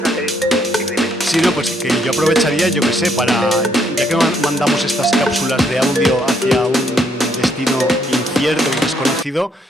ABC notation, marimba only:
X:1
M:4/4
L:1/16
Q:"Swing 16ths" 1/4=130
K:Gm
V:1 name="Marimba"
z3 c c z8 z3 | z3 B B z8 c c z | z2 d z8 f4- f- | f z2 B B z2 G z8 |
z3 c c z8 z3 |]